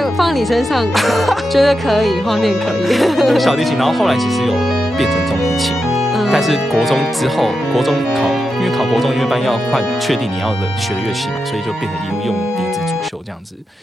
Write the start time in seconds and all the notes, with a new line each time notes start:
Already playing: D#4
0.04 F#2 G#4
0.26 E2
0.48 D#2 A4
0.71 F#2
0.92 G#2 C5
1.16 F#2
1.37 E2 G#4 C#5
1.81 A4
2.04 B4
2.26 G#2 E4 C#5
3.15 B2 B3 D#4 D#5
3.37 E5
3.59 A#2 D#4 D#5
3.82 E4 C#5
4.04 G#2 F#4 B4
4.49 F#2 G#4 C#5
4.71 D#5
4.93 E2 C#4 C#5 E5
5.37 B4 F#5
5.60 A#4
5.82 B2 B3 G#4 G#5
6.26 C#3 A#3 F#4 E5
6.50 G#4
6.72 D#3 G4 D#5
7.16 D#3 D#4 C#5
7.39 B4
7.61 C#3 C#4 E4 A#4
7.84 C#5
8.06 A#2 G4 D#5
8.29 C#5
8.51 B2 B3 G#4 B4
8.96 C#3 E4
9.18 F#4
9.41 B2 G#3 G#4 D#5
9.64 A#3
9.86 A#2 B3
10.09 C#4
10.31 G2 A#4 G5
10.76 A#2
10.98 B2
11.20 C#3 A#5
11.29 B5
11.37 A#5
11.45 B5
11.53 A#5
11.61 B5
11.65 D#3 A#5
11.77 B5
11.85 A#5
12.10 G#3 B4 G#5
12.54 F#3
12.77 E3
12.99 D#3 G#4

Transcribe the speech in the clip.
放你身上，觉得可以，画面可以。就小提琴，然后后来其实有变成中提琴。但是国中之后，国中考，因为考国中音乐班要换，确定你要的学的乐器嘛，所以就变成一路用笛子主修这样子，